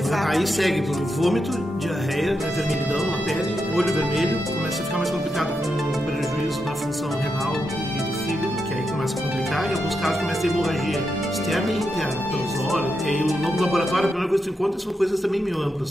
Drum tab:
SH |x-x-x-xxx-x-x-x-|x-x-x-xxx-x-x-x-|x-x-x-xxx-x-x-x-|x-x-x-xxx-x-x-x-|

SH |x-x-x-xxx-x-x-x-|x-x--xx-x-x-x-x-|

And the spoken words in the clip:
Exatamente. Aí segue por vômito, diarreia, vermelhidão na pele, olho vermelho, começa a ficar mais complicado com prejuízo da função renal e do fígado, que aí começa a complicar. Em alguns casos começa a ter hemorragia externa e interna, pelos olhos. E aí no laboratório a primeira coisa que tu encontra são coisas também meio amplas,